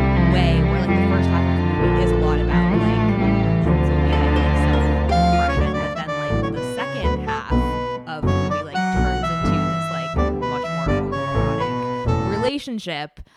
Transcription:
0.00 0.83 C2 medium
0.00 0.83 C3 medium
0.00 0.82 D3 medium
0.00 0.18 G3 medium
0.00 0.83 G3 medium
0.00 0.83 C4 medium
0.00 0.83 D4 medium
0.00 0.83 E4 medium
0.00 0.84 E4 medium
0.16 0.42 F3 loud
0.41 0.66 E3 medium
0.64 0.87 G3 loud
0.86 1.76 F2 medium
0.86 1.75 C3 medium
0.86 1.76 F3 medium
0.86 1.12 G3 loud
0.86 1.76 A3 medium
0.86 1.77 A3 soft
0.86 1.76 C4 medium
0.86 1.76 F4 medium
0.86 1.77 F4 medium
1.11 1.60 C3 medium
1.59 2.27 D3 medium
1.79 2.69 A#1 medium
1.79 2.69 A#2 medium
1.79 2.68 D3 medium
1.79 2.68 A3 medium
1.79 2.69 A#3 medium
1.79 2.69 D4 medium
1.79 2.69 A4 medium
1.83 2.70 F4 medium
2.51 2.76 F3 loud
2.71 3.17 A1 medium
2.71 3.18 A1 medium
2.71 3.17 A2 medium
2.71 3.16 D3 medium
2.71 3.17 F3 medium
2.71 3.17 A3 medium
2.71 3.10 A3 loud
2.71 3.17 D4 medium
2.71 3.17 F4 medium
2.71 3.18 F4 medium
3.09 3.46 G3 loud
3.17 3.64 A1 medium
3.17 3.64 A2 medium
3.17 3.63 C#3 medium
3.17 3.64 G3 medium
3.17 3.64 A3 medium
3.17 3.64 C#4 medium
3.17 3.65 E4 medium
3.17 3.64 G4 medium
3.44 3.69 E3 medium
3.64 5.47 D2 medium
3.64 5.46 C3 medium
3.64 5.47 D3 medium
3.64 5.09 D3 medium
3.64 5.47 F3 medium
3.64 5.47 C4 medium
3.64 5.47 D4 medium
3.64 5.48 D4 medium
3.64 5.47 F4 medium
4.13 4.36 A4 medium
4.36 4.73 C5 loud
4.73 5.10 A#4 medium
5.09 5.43 F3 medium
5.09 5.32 G4 medium
5.09 5.47 F5 medium
5.33 5.55 F4 medium
5.47 5.57 C#3 medium
5.47 5.59 C#5 medium
5.56 5.77 D2 medium
5.56 5.78 D3 medium
5.56 5.64 D3 soft
5.56 5.77 F#3 soft
5.56 5.77 A3 soft
5.56 5.77 F#4 medium
5.56 5.65 D5 medium
5.64 5.71 C#3 soft
5.64 5.72 C#5 soft
5.72 5.92 D3 medium
5.72 5.93 D5 medium
5.94 5.99 E3 soft
5.94 6.01 E5 medium
6.05 6.39 D3 soft
6.05 6.40 D5 medium
6.29 6.50 A1 medium
6.29 6.50 A2 medium
6.29 6.50 D3 soft
6.29 6.50 F#3 soft
6.29 6.50 A3 soft
6.29 6.51 F#4 soft
6.43 6.48 C#3 soft
6.43 6.48 C#5 soft
6.55 6.77 B2 medium
6.55 6.80 B4 medium
6.79 7.01 C#3 soft
6.79 7.01 C#5 medium
7.03 7.23 D2 medium
7.03 7.13 B2 soft
7.03 7.23 D3 medium
7.03 7.23 F#3 soft
7.03 7.23 A3 soft
7.03 7.23 F#4 soft
7.03 7.14 B4 medium
7.27 7.38 A2 soft
7.27 7.38 A4 medium
7.50 7.71 B1 medium
7.50 7.72 B1 medium
7.50 7.96 B2 soft
7.50 7.72 B2 medium
7.50 7.71 D3 medium
7.50 7.71 F#3 soft
7.50 7.72 B3 soft
7.50 7.72 F#4 medium
7.50 7.96 B4 soft
8.23 8.43 F#1 medium
8.23 8.43 F#2 medium
8.23 8.47 C#3 medium
8.23 8.43 D3 soft
8.23 8.43 F#3 soft
8.23 8.43 B3 soft
8.23 8.43 F#4 medium
8.27 8.47 C#5 medium
8.48 8.59 D3 medium
8.48 8.61 D5 medium
8.73 9.17 F#3 medium
8.73 9.22 F#5 medium
8.95 9.15 B1 medium
8.95 9.16 B1 medium
8.95 9.16 B2 medium
8.95 9.16 D3 medium
8.95 9.16 F#3 soft
8.95 9.16 B3 soft
8.95 9.16 F#4 medium
9.20 10.12 E3 medium
9.20 10.13 E5 medium
9.42 9.63 G1 medium
9.42 9.64 G1 medium
9.42 9.64 G2 medium
9.42 9.64 D3 medium
9.42 9.64 G3 soft
9.42 9.64 B3 medium
9.42 9.64 G4 medium
10.15 10.35 D2 medium
10.15 10.36 D2 medium
10.15 10.26 D3 medium
10.15 10.36 D3 medium
10.15 10.36 G3 soft
10.15 10.36 B3 soft
10.15 10.36 G4 medium
10.15 10.28 D5 medium
10.39 10.62 B2 medium
10.39 10.63 B4 medium
10.64 10.86 E3 medium
10.64 10.86 E5 medium
10.87 11.07 G1 medium
10.87 11.07 G2 medium
10.87 11.07 D3 soft
10.87 10.98 D3 medium
10.87 11.07 G3 soft
10.87 11.07 B3 soft
10.87 11.08 G4 medium
10.87 10.98 D5 medium
11.11 11.56 C#3 medium
11.11 11.61 C#5 medium
11.34 11.55 A1 medium
11.34 11.55 A2 medium
11.34 11.55 E3 medium
11.34 11.55 A3 soft
11.34 11.55 C#4 soft
11.34 11.55 A4 medium
11.60 12.04 B2 medium
11.60 12.04 B4 medium
12.06 12.27 E1 medium
12.06 12.27 E2 medium
12.06 12.49 A2 medium
12.06 12.27 E3 medium
12.06 12.27 A3 soft
12.06 12.27 C#4 soft
12.06 12.27 A4 medium
12.06 12.49 A4 medium

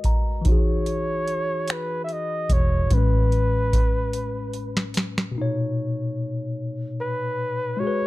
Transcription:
0.00 0.40 G#3 medium
0.00 0.42 F#4 medium
0.00 0.43 A#4 medium
0.00 0.45 B4 medium
0.00 0.48 D#5 medium
0.00 closed hi-hat medium
0.04 0.46 B1 medium
0.04 0.43 A#5 medium
0.04 kick medium
0.41 2.85 E3 medium
0.41 2.86 D#4 medium
0.41 closed hi-hat medium
0.46 2.46 E1 medium
0.46 2.88 F#4 medium
0.46 1.74 C#5 medium
0.46 kick loud
0.52 2.90 G#4 medium
0.86 closed hi-hat soft
1.28 closed hi-hat medium
1.68 finger snap loud
1.68 closed hi-hat medium
1.72 2.03 B4 medium
2.04 2.14 E5 medium
2.09 2.54 D#5 medium
2.09 closed hi-hat soft
2.49 2.87 E1 medium
2.49 2.95 C#5 medium
2.49 kick medium
2.49 closed hi-hat medium
2.87 4.96 A1 loud
2.87 5.30 A2 medium
2.87 5.32 G#3 medium
2.87 kick loud
2.87 closed hi-hat medium
2.93 5.34 C#4 medium
2.93 4.96 B4 medium
2.98 5.35 B4 medium
3.32 closed hi-hat medium
3.73 kick medium
3.73 closed hi-hat medium
4.13 closed hi-hat medium
4.53 closed hi-hat soft
4.77 snare medium
4.94 snare medium
4.94 closed hi-hat medium
5.18 snare medium
5.32 7.76 A#2 medium
5.32 7.75 B2 medium
5.38 7.78 D#4 medium
5.38 7.79 C#5 medium
7.00 7.81 B4 medium
7.77 8.07 G#3 medium
7.77 8.07 F#4 medium
7.77 8.07 C#5 loud
7.84 8.07 G#4 medium
7.84 8.07 B4 medium

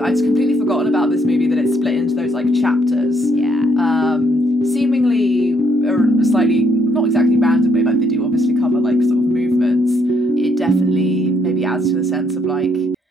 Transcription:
0.00 0.27 A4 medium
0.07 1.01 B3 medium
0.27 0.66 D4 medium
0.67 0.86 F#4 medium
0.86 1.26 D4 medium
1.25 1.65 B3 medium
1.65 1.85 G4 medium
1.85 2.24 B3 medium
2.24 2.64 G4 medium
2.44 2.62 B3 medium
2.63 3.03 B3 medium
3.03 3.23 G4 medium
3.23 3.62 D4 medium
3.62 4.21 B3 medium
4.02 4.22 G4 medium
4.22 4.61 B3 medium
4.61 5.00 G4 medium
4.81 4.99 B3 medium
5.00 5.39 B3 medium
5.39 5.59 G4 medium
5.59 5.98 D4 medium
5.98 6.37 A3 medium
5.98 6.91 B3 medium
6.38 6.57 E4 medium
6.58 6.97 A3 medium
6.97 7.36 E4 medium
7.16 8.09 B3 medium
7.35 7.75 A3 medium
7.74 7.94 E4 medium
7.94 8.33 C#4 medium
8.32 8.72 B3 medium
8.72 8.92 F#4 medium
8.92 9.31 B3 medium
9.31 9.70 F#4 medium
9.51 9.70 B3 medium
9.71 10.10 B3 medium
10.10 10.29 F#4 medium
10.29 10.68 D4 medium
10.68 11.61 F#3 medium
10.68 10.88 C#4 medium
10.88 11.27 F#4 medium
11.26 11.46 C#4 medium
11.46 11.85 F#4 medium
11.85 12.24 C#4 medium
12.44 12.64 F#4 medium
12.63 12.95 C#4 medium

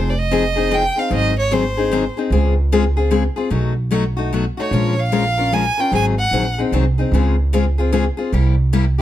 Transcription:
0.00 0.87 F1 medium
0.00 0.12 F3 medium
0.00 0.13 C4 medium
0.00 0.13 D#4 medium
0.00 0.13 G#4 medium
0.00 0.11 C5 medium
0.10 0.20 D5 medium
0.19 0.76 D#5 loud
0.31 0.42 F3 medium
0.31 0.42 C4 medium
0.31 0.43 D#4 medium
0.31 0.43 G#4 medium
0.56 0.70 C4 soft
0.56 0.70 D#4 medium
0.56 0.70 G#4 medium
0.71 0.82 F3 medium
0.71 0.82 C4 medium
0.71 0.83 D#4 medium
0.71 0.83 G#4 loud
0.71 1.01 G5 medium
0.96 1.10 C4 soft
0.96 1.10 D#4 soft
0.96 1.10 G#4 soft
0.96 1.12 F5 medium
1.10 2.07 G#1 medium
1.10 1.32 D#3 medium
1.10 1.32 F#3 medium
1.10 1.32 C4 medium
1.10 1.33 D#4 medium
1.10 1.33 G#4 medium
1.15 1.36 D#5 medium
1.39 1.55 C#5 medium
1.51 1.62 D#3 medium
1.51 1.63 F#3 medium
1.51 1.63 C4 medium
1.51 1.63 D#4 medium
1.51 1.63 G#4 medium
1.51 2.18 C5 medium
1.77 1.91 C4 soft
1.77 1.91 D#4 soft
1.77 1.91 G#4 medium
1.91 2.03 D#3 medium
1.91 2.03 F#3 medium
1.91 2.03 C4 medium
1.91 2.03 D#4 medium
1.91 2.04 G#4 medium
2.17 2.31 C4 soft
2.17 2.31 D#4 medium
2.17 2.31 G#4 medium
2.30 3.27 C#2 medium
2.30 2.53 C#3 medium
2.30 2.53 G#3 medium
2.30 2.53 C4 medium
2.30 2.53 F4 medium
2.30 2.54 G#4 medium
2.72 2.83 C#3 medium
2.72 2.83 G#3 medium
2.72 2.83 C4 medium
2.72 2.83 F4 medium
2.72 2.84 G#4 loud
2.97 3.10 C4 soft
2.97 3.10 F4 medium
2.97 3.10 G#4 medium
3.11 3.22 C#3 medium
3.11 3.23 G#3 medium
3.11 3.23 C4 medium
3.11 3.23 F4 medium
3.11 3.23 G#4 medium
3.36 3.51 C4 soft
3.36 3.51 F4 soft
3.36 3.50 G#4 medium
3.50 4.47 B1 medium
3.50 3.72 B2 medium
3.50 3.73 F#3 medium
3.50 3.73 A3 medium
3.50 3.73 D#4 medium
3.50 3.73 F#4 medium
3.91 4.02 B2 medium
3.91 4.03 F#3 medium
3.91 4.03 A3 medium
3.91 4.03 D#4 medium
3.91 4.03 F#4 loud
4.17 4.32 A3 soft
4.17 4.32 D#4 medium
4.17 4.31 F#4 medium
4.33 4.43 B2 medium
4.33 4.43 F#3 medium
4.33 4.44 A3 medium
4.33 4.44 D#4 medium
4.33 4.44 F#4 medium
4.57 4.73 A3 soft
4.57 4.72 D#4 soft
4.57 4.71 F#4 medium
4.57 5.01 C#5 medium
4.71 5.68 A#1 medium
4.71 4.94 F3 medium
4.71 4.94 G#3 medium
4.71 4.94 C#4 medium
4.71 4.94 F4 medium
4.71 4.94 A#4 medium
5.00 5.55 F5 medium
5.12 5.23 F3 medium
5.12 5.23 G#3 medium
5.12 5.23 C#4 medium
5.12 5.24 F4 medium
5.12 5.24 A#4 medium
5.38 5.52 C#4 soft
5.38 5.52 F4 soft
5.38 5.51 A#4 medium
5.52 5.63 F3 medium
5.52 5.63 G#3 medium
5.52 5.64 C#4 medium
5.52 5.64 F4 medium
5.52 5.64 A#4 medium
5.52 5.81 G#5 medium
5.78 5.92 C#4 soft
5.78 5.92 F4 soft
5.78 5.91 A#4 soft
5.78 5.93 G5 medium
5.92 6.24 G#1 medium
5.92 6.13 D#3 medium
5.92 6.13 F#3 medium
5.92 6.14 C4 medium
5.92 6.14 D#4 medium
5.92 6.14 G#4 medium
5.92 6.05 G#5 medium
6.19 6.55 F#5 medium
6.31 6.66 A#1 medium
6.31 6.44 D#3 medium
6.31 6.44 F#3 medium
6.31 6.44 C4 medium
6.31 6.44 D#4 medium
6.31 6.44 G#4 medium
6.58 6.72 C4 soft
6.58 6.72 D#4 medium
6.58 6.72 G#4 medium
6.72 7.06 C2 medium
6.72 6.84 D#3 medium
6.72 6.84 F#3 medium
6.72 6.84 C4 medium
6.72 6.84 D#4 medium
6.72 6.84 G#4 medium
6.98 7.13 C4 soft
6.98 7.12 D#4 soft
6.98 7.12 G#4 medium
7.11 8.08 C#2 medium
7.11 7.34 C#3 medium
7.11 7.35 G#3 medium
7.11 7.35 C4 medium
7.11 7.35 F4 medium
7.11 7.35 G#4 medium
7.53 7.64 C#3 medium
7.53 7.64 G#3 medium
7.53 7.64 C4 medium
7.53 7.64 F4 medium
7.53 7.65 G#4 medium
7.78 7.92 C4 soft
7.78 7.91 F4 medium
7.78 7.92 G#4 medium
7.92 8.04 C#3 medium
7.92 8.04 G#3 medium
7.92 8.04 C4 medium
7.92 8.04 F4 medium
7.92 8.04 G#4 medium
8.17 8.32 C4 soft
8.17 8.32 F4 soft
8.17 8.31 G#4 medium
8.32 9.01 C2 medium
8.32 8.54 C3 medium
8.32 8.54 G3 medium
8.32 8.54 A#3 medium
8.32 8.55 E4 medium
8.32 8.55 G4 medium
8.73 8.84 C3 medium
8.73 8.84 G3 medium
8.73 8.84 A#3 medium
8.73 8.84 E4 medium
8.73 8.84 G4 medium

